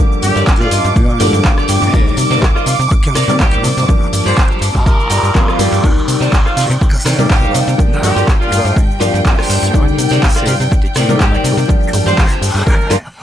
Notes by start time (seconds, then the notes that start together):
Already playing: F3 D6
0.00 G1 D3 G3 A#3
0.12 shaker
0.22 G2 G4, open hi-hat, tambourine, shaker
0.35 G2 F4 G4 A#4 D5, tambourine, shaker
0.47 G1, kick, clap, tambourine, shaker
0.59 F4 G4 A#4 D5, shaker
0.71 G2 D#5, open hi-hat, tambourine, shaker
0.84 G2, tambourine, shaker
0.95 G1 D5, muted clean electric guitar stroke, kick, tambourine, shaker
1.10 shaker
1.19 G2 D3 F3 G3 A#3 F4 G4 A#4 D5, open hi-hat, tambourine, shaker
1.33 G2, tambourine, shaker
1.44 G1 F5, kick, clap, tambourine, shaker
1.57 F4 G4 A#4 D5, cross-stick, shaker
1.68 G2 G5, open hi-hat, tambourine, shaker
1.81 G2, tambourine, shaker
1.93 C2 D#3 G3 A#3, kick, tambourine, shaker
2.08 shaker
2.17 C3, open hi-hat, tambourine, shaker
2.30 C3 D#4 A#4 C5 D5, tambourine, shaker
2.42 C2, kick, clap, tambourine, shaker
2.55 D#4 F4 A#4 C5 D#5, cross-stick, shaker
2.66 C3 F4, open hi-hat, tambourine, shaker
2.79 C3, tambourine, shaker
2.90 C2, kick, tambourine, shaker
3.05 shaker
3.15 C3 D#4 A#4 C5 D5, cross-stick, open hi-hat, tambourine, shaker
3.28 C3 D#3 G3 A#3 D5, tambourine, shaker
3.40 C2 G4, kick, clap, tambourine, shaker
3.52 D#4 A#4 C5 D5, shaker
3.64 C3, open hi-hat, tambourine, shaker
3.77 C3, tambourine, shaker
3.88 G1 F3 G3 A#3 D4, kick, tambourine, shaker
4.03 shaker
4.13 G2, open hi-hat, tambourine, shaker
4.25 G2 F4 G4 A#4 C5 D5, tambourine, shaker
4.37 G1, kick, clap, tambourine, shaker
4.50 F4 G4 A#4 C5, shaker
4.61 G2, open hi-hat, tambourine, shaker
4.75 G2, kick, tambourine, shaker
4.86 G1 A#4, kick, tambourine, shaker
5.00 shaker
5.10 G2 F4 G4 A#4 D5 G5, open hi-hat, tambourine, shaker
5.23 G2, tambourine, shaker
5.35 G1 F3 G3 A#3 C4 F5, kick, clap, tambourine, shaker
5.47 F4 G4 A#4 F5, cross-stick, shaker
5.59 G2 F3 G3 A#3 G4 D5, open hi-hat, tambourine, shaker
5.72 G2, tambourine, shaker
5.83 C2 D#3 A#3 D5 G5, kick, tambourine, shaker
5.98 shaker
6.08 C3, open hi-hat, tambourine, shaker
6.20 C3 D#4 A#4 C5 D5, tambourine, shaker
6.33 C2, kick, clap, tambourine, shaker
6.45 D#4 F4 A#4 C5 F5, cross-stick, shaker
6.56 C3 F4, open hi-hat, tambourine, shaker
6.70 C3, tambourine, shaker
6.81 C2, kick, tambourine, shaker
6.96 shaker
7.05 C3 D#4 A#4 C5 D5, cross-stick, open hi-hat, tambourine, shaker
7.18 C3 D#3 G3 A#3 D5, tambourine, shaker
7.30 C2 G4, kick, clap, tambourine, shaker
7.42 D#4 A#4 C5 F5, shaker
7.54 C3, open hi-hat, tambourine, shaker
7.67 C3, tambourine, shaker
7.78 G1 F3 G3 A#3 D4, kick, tambourine, shaker
7.93 shaker
8.03 G2 G4, open hi-hat, tambourine, shaker
8.15 G2 F4 G4 A#4 D5, tambourine, shaker
8.28 G1, kick, clap, tambourine, shaker
8.40 F4 G4 A#4 D5, shaker
8.52 G2, open hi-hat, tambourine, shaker
8.65 G2, tambourine, shaker
8.76 G1, kick, tambourine, shaker
8.91 shaker
9.00 G2 F3 G3 A#3 D4 F4 G4 A#4 F5 G5, open hi-hat, tambourine, shaker
9.14 G2, tambourine, shaker
9.25 G1 F5, kick, clap, tambourine, shaker
9.37 F4 G4 A#4 C5 D5, cross-stick, shaker
9.49 G2, open hi-hat, tambourine, shaker
9.63 G2, tambourine, shaker
9.73 C2 D#3 G3 A#3 D5, kick, tambourine, shaker
9.88 shaker
9.98 C3, open hi-hat, tambourine, shaker
10.11 C3 D#4 A#4 C5 D5, tambourine, shaker
10.22 C2, kick, clap, tambourine, shaker
10.35 D#4 F4 A#4 C5 D5, cross-stick, shaker
10.46 C3 F4, open hi-hat, tambourine, shaker
10.60 C3, tambourine, shaker
10.71 C2, muted clean electric guitar stroke, kick, tambourine, shaker
10.85 shaker
10.95 C3 D#4 A#4 C5 D5, cross-stick, open hi-hat, tambourine, shaker
11.09 C3 D#3 G3 A#3 D5, tambourine, shaker
11.20 C2 G4, kick, clap, tambourine, shaker
11.33 D#4 A#4 C5 D5, shaker
11.44 C3, open hi-hat, tambourine, shaker
11.57 C3, tambourine, shaker
11.68 G1 F3 G3 A#3 D4, kick, tambourine, shaker
11.83 shaker
11.93 G2, open hi-hat, tambourine, shaker
12.06 G2 F4 G4 A#4 C5 D5, tambourine, shaker
12.18 G1, kick, clap, tambourine, shaker
12.30 F4 G4 A#4 C5, shaker
12.42 G2, open hi-hat, tambourine, shaker
12.55 G2, tambourine, shaker
12.66 G1 A#4, kick, tambourine, shaker
12.81 shaker
12.90 G2 F3 G3 A#3 D4 F4 G4 A#4 F5 G5, cross-stick, open hi-hat, tambourine, shaker